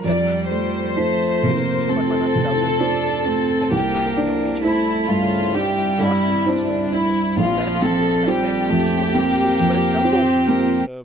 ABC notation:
X:1
M:4/4
L:1/8
Q:1/4=66
K:F
V:1 name="Ambient pad"
[FAc]8 | [Cde]8 | [CFc]8 |]
V:2 name="Violin section"
d c3 A4 | G D E F G E D E | F A G6 |]
V:3 name="Felt piano"
F,, A, [Fc] C, A, C, [Fc] A, | C,, D [Ec] G,, D G,, [Ec] D | B,,, C [Fc] F,, C F,, [Fc] C |]
V:4 name="Cello"
G,2 A, B, C2 D C | B,2 A,2 G,3 z | F,2 G, A, B,2 C B, |]